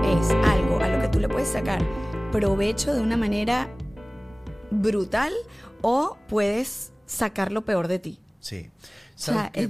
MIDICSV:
0, 0, Header, 1, 5, 480
1, 0, Start_track
1, 0, Tempo, 666667
1, 1774, Time_signature, 4, 2, 24, 8
1, 6931, End_track
2, 0, Start_track
2, 0, Title_t, "Grand piano"
2, 0, Program_c, 0, 0
2, 0, Note_on_c, 0, 57, 74
2, 0, Note_on_c, 0, 67, 66
2, 0, Note_on_c, 0, 72, 80
2, 185, Note_off_c, 0, 72, 0
2, 186, Note_off_c, 0, 57, 0
2, 186, Note_off_c, 0, 67, 0
2, 215, Note_on_c, 0, 57, 91
2, 215, Note_on_c, 0, 67, 82
2, 216, Note_on_c, 0, 72, 98
2, 546, Note_off_c, 0, 57, 0
2, 546, Note_off_c, 0, 67, 0
2, 546, Note_off_c, 0, 72, 0
2, 576, Note_on_c, 0, 57, 93
2, 576, Note_on_c, 0, 67, 88
2, 576, Note_on_c, 0, 76, 105
2, 737, Note_off_c, 0, 57, 0
2, 737, Note_off_c, 0, 67, 0
2, 737, Note_off_c, 0, 76, 0
2, 936, Note_on_c, 0, 57, 77
2, 936, Note_on_c, 0, 67, 71
2, 937, Note_on_c, 0, 72, 82
2, 1266, Note_off_c, 0, 57, 0
2, 1266, Note_off_c, 0, 67, 0
2, 1266, Note_off_c, 0, 72, 0
2, 1296, Note_on_c, 0, 57, 82
2, 1296, Note_on_c, 0, 67, 73
2, 1296, Note_on_c, 0, 72, 90
2, 1506, Note_off_c, 0, 57, 0
2, 1506, Note_off_c, 0, 67, 0
2, 1506, Note_off_c, 0, 72, 0
2, 1536, Note_on_c, 0, 57, 77
2, 1536, Note_on_c, 0, 67, 67
2, 1536, Note_on_c, 0, 72, 79
2, 1746, Note_off_c, 0, 57, 0
2, 1746, Note_off_c, 0, 67, 0
2, 1746, Note_off_c, 0, 72, 0
2, 1777, Note_on_c, 0, 62, 68
2, 1778, Note_on_c, 0, 57, 73
2, 1778, Note_on_c, 0, 71, 82
2, 2107, Note_off_c, 0, 57, 0
2, 2107, Note_off_c, 0, 62, 0
2, 2107, Note_off_c, 0, 71, 0
2, 2138, Note_on_c, 0, 57, 88
2, 2138, Note_on_c, 0, 62, 83
2, 2138, Note_on_c, 0, 71, 100
2, 2467, Note_off_c, 0, 57, 0
2, 2467, Note_off_c, 0, 62, 0
2, 2467, Note_off_c, 0, 71, 0
2, 2497, Note_on_c, 0, 57, 93
2, 2497, Note_on_c, 0, 62, 85
2, 2497, Note_on_c, 0, 76, 104
2, 2657, Note_off_c, 0, 62, 0
2, 2658, Note_off_c, 0, 57, 0
2, 2658, Note_off_c, 0, 76, 0
2, 2856, Note_on_c, 0, 62, 69
2, 2857, Note_on_c, 0, 57, 76
2, 2857, Note_on_c, 0, 71, 85
2, 3186, Note_off_c, 0, 62, 0
2, 3187, Note_off_c, 0, 57, 0
2, 3187, Note_off_c, 0, 71, 0
2, 3215, Note_on_c, 0, 57, 82
2, 3216, Note_on_c, 0, 62, 72
2, 3216, Note_on_c, 0, 71, 90
2, 3426, Note_off_c, 0, 57, 0
2, 3426, Note_off_c, 0, 62, 0
2, 3426, Note_off_c, 0, 71, 0
2, 3458, Note_on_c, 0, 57, 70
2, 3458, Note_on_c, 0, 62, 65
2, 3458, Note_on_c, 0, 71, 79
2, 3667, Note_off_c, 0, 57, 0
2, 3667, Note_off_c, 0, 62, 0
2, 3667, Note_off_c, 0, 71, 0
2, 3697, Note_on_c, 0, 64, 66
2, 3697, Note_on_c, 0, 72, 82
2, 3698, Note_on_c, 0, 71, 68
2, 4027, Note_off_c, 0, 64, 0
2, 4027, Note_off_c, 0, 71, 0
2, 4027, Note_off_c, 0, 72, 0
2, 4055, Note_on_c, 0, 72, 91
2, 4056, Note_on_c, 0, 64, 80
2, 4056, Note_on_c, 0, 71, 85
2, 4386, Note_off_c, 0, 64, 0
2, 4386, Note_off_c, 0, 71, 0
2, 4386, Note_off_c, 0, 72, 0
2, 4416, Note_on_c, 0, 59, 93
2, 4416, Note_on_c, 0, 64, 85
2, 4416, Note_on_c, 0, 76, 108
2, 4577, Note_off_c, 0, 59, 0
2, 4577, Note_off_c, 0, 64, 0
2, 4577, Note_off_c, 0, 76, 0
2, 4776, Note_on_c, 0, 64, 67
2, 4776, Note_on_c, 0, 71, 77
2, 4776, Note_on_c, 0, 72, 88
2, 5106, Note_off_c, 0, 64, 0
2, 5106, Note_off_c, 0, 71, 0
2, 5106, Note_off_c, 0, 72, 0
2, 5135, Note_on_c, 0, 59, 80
2, 5135, Note_on_c, 0, 64, 71
2, 5136, Note_on_c, 0, 72, 89
2, 5346, Note_off_c, 0, 59, 0
2, 5346, Note_off_c, 0, 64, 0
2, 5346, Note_off_c, 0, 72, 0
2, 5374, Note_on_c, 0, 59, 73
2, 5374, Note_on_c, 0, 64, 64
2, 5374, Note_on_c, 0, 72, 77
2, 5585, Note_off_c, 0, 59, 0
2, 5585, Note_off_c, 0, 64, 0
2, 5585, Note_off_c, 0, 72, 0
2, 6931, End_track
3, 0, Start_track
3, 0, Title_t, "Synth arpeggio sound"
3, 0, Program_c, 1, 84
3, 96, Note_on_c, 1, 52, 75
3, 146, Note_off_c, 1, 52, 0
3, 215, Note_on_c, 1, 60, 73
3, 265, Note_off_c, 1, 60, 0
3, 335, Note_on_c, 1, 52, 98
3, 448, Note_off_c, 1, 52, 0
3, 455, Note_on_c, 1, 60, 79
3, 539, Note_off_c, 1, 60, 0
3, 576, Note_on_c, 1, 52, 73
3, 626, Note_off_c, 1, 52, 0
3, 695, Note_on_c, 1, 60, 81
3, 745, Note_off_c, 1, 60, 0
3, 816, Note_on_c, 1, 52, 97
3, 929, Note_off_c, 1, 52, 0
3, 935, Note_on_c, 1, 60, 74
3, 1019, Note_off_c, 1, 60, 0
3, 1056, Note_on_c, 1, 52, 79
3, 1106, Note_off_c, 1, 52, 0
3, 1175, Note_on_c, 1, 60, 73
3, 1225, Note_off_c, 1, 60, 0
3, 1295, Note_on_c, 1, 52, 99
3, 1408, Note_off_c, 1, 52, 0
3, 1415, Note_on_c, 1, 60, 80
3, 1499, Note_off_c, 1, 60, 0
3, 1534, Note_on_c, 1, 52, 74
3, 1585, Note_off_c, 1, 52, 0
3, 1654, Note_on_c, 1, 60, 75
3, 1705, Note_off_c, 1, 60, 0
3, 1774, Note_on_c, 1, 50, 100
3, 1888, Note_off_c, 1, 50, 0
3, 1893, Note_on_c, 1, 59, 73
3, 1978, Note_off_c, 1, 59, 0
3, 2014, Note_on_c, 1, 50, 75
3, 2065, Note_off_c, 1, 50, 0
3, 2135, Note_on_c, 1, 59, 74
3, 2185, Note_off_c, 1, 59, 0
3, 2256, Note_on_c, 1, 50, 95
3, 2369, Note_off_c, 1, 50, 0
3, 2375, Note_on_c, 1, 59, 77
3, 2459, Note_off_c, 1, 59, 0
3, 2496, Note_on_c, 1, 50, 73
3, 2545, Note_off_c, 1, 50, 0
3, 2616, Note_on_c, 1, 59, 79
3, 2666, Note_off_c, 1, 59, 0
3, 2736, Note_on_c, 1, 50, 101
3, 2849, Note_off_c, 1, 50, 0
3, 2856, Note_on_c, 1, 59, 78
3, 2939, Note_off_c, 1, 59, 0
3, 2977, Note_on_c, 1, 50, 75
3, 3026, Note_off_c, 1, 50, 0
3, 3096, Note_on_c, 1, 59, 75
3, 3146, Note_off_c, 1, 59, 0
3, 3218, Note_on_c, 1, 50, 97
3, 3330, Note_off_c, 1, 50, 0
3, 3337, Note_on_c, 1, 59, 78
3, 3420, Note_off_c, 1, 59, 0
3, 3458, Note_on_c, 1, 50, 74
3, 3507, Note_off_c, 1, 50, 0
3, 3578, Note_on_c, 1, 59, 76
3, 3626, Note_off_c, 1, 59, 0
3, 3699, Note_on_c, 1, 52, 102
3, 3810, Note_off_c, 1, 52, 0
3, 3817, Note_on_c, 1, 60, 77
3, 3900, Note_off_c, 1, 60, 0
3, 3937, Note_on_c, 1, 52, 71
3, 3986, Note_off_c, 1, 52, 0
3, 4058, Note_on_c, 1, 60, 73
3, 4107, Note_off_c, 1, 60, 0
3, 4178, Note_on_c, 1, 52, 94
3, 4290, Note_off_c, 1, 52, 0
3, 4297, Note_on_c, 1, 60, 76
3, 4380, Note_off_c, 1, 60, 0
3, 4418, Note_on_c, 1, 52, 73
3, 4466, Note_off_c, 1, 52, 0
3, 4538, Note_on_c, 1, 60, 77
3, 4587, Note_off_c, 1, 60, 0
3, 4657, Note_on_c, 1, 52, 100
3, 4770, Note_off_c, 1, 52, 0
3, 4776, Note_on_c, 1, 60, 74
3, 4860, Note_off_c, 1, 60, 0
3, 4898, Note_on_c, 1, 52, 75
3, 4946, Note_off_c, 1, 52, 0
3, 5018, Note_on_c, 1, 60, 78
3, 5067, Note_off_c, 1, 60, 0
3, 5137, Note_on_c, 1, 52, 99
3, 5250, Note_off_c, 1, 52, 0
3, 5258, Note_on_c, 1, 60, 75
3, 5340, Note_off_c, 1, 60, 0
3, 5377, Note_on_c, 1, 52, 73
3, 5426, Note_off_c, 1, 52, 0
3, 5497, Note_on_c, 1, 60, 74
3, 5546, Note_off_c, 1, 60, 0
3, 6931, End_track
4, 0, Start_track
4, 0, Title_t, "Detuned saw bass"
4, 0, Program_c, 2, 39
4, 0, Note_on_c, 2, 33, 87
4, 1750, Note_off_c, 2, 33, 0
4, 1776, Note_on_c, 2, 35, 87
4, 3671, Note_off_c, 2, 35, 0
4, 3695, Note_on_c, 2, 36, 86
4, 5591, Note_off_c, 2, 36, 0
4, 6931, End_track
5, 0, Start_track
5, 0, Title_t, "Drums"
5, 335, Note_on_c, 9, 36, 108
5, 335, Note_on_c, 9, 38, 118
5, 407, Note_off_c, 9, 36, 0
5, 407, Note_off_c, 9, 38, 0
5, 815, Note_on_c, 9, 36, 110
5, 887, Note_off_c, 9, 36, 0
5, 1295, Note_on_c, 9, 36, 117
5, 1296, Note_on_c, 9, 38, 110
5, 1367, Note_off_c, 9, 36, 0
5, 1368, Note_off_c, 9, 38, 0
5, 1775, Note_on_c, 9, 36, 110
5, 1847, Note_off_c, 9, 36, 0
5, 2255, Note_on_c, 9, 36, 107
5, 2256, Note_on_c, 9, 38, 111
5, 2327, Note_off_c, 9, 36, 0
5, 2328, Note_off_c, 9, 38, 0
5, 2736, Note_on_c, 9, 36, 104
5, 2808, Note_off_c, 9, 36, 0
5, 3216, Note_on_c, 9, 36, 110
5, 3216, Note_on_c, 9, 38, 107
5, 3288, Note_off_c, 9, 36, 0
5, 3288, Note_off_c, 9, 38, 0
5, 3695, Note_on_c, 9, 36, 110
5, 3767, Note_off_c, 9, 36, 0
5, 4175, Note_on_c, 9, 36, 107
5, 4175, Note_on_c, 9, 38, 117
5, 4247, Note_off_c, 9, 36, 0
5, 4247, Note_off_c, 9, 38, 0
5, 4655, Note_on_c, 9, 36, 111
5, 4727, Note_off_c, 9, 36, 0
5, 5135, Note_on_c, 9, 36, 115
5, 5135, Note_on_c, 9, 38, 115
5, 5207, Note_off_c, 9, 36, 0
5, 5207, Note_off_c, 9, 38, 0
5, 6931, End_track
0, 0, End_of_file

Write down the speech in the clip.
es algo a lo que tú le puedes sacar provecho de una manera brutal o puedes sacar lo peor de ti. Sí. O sea, es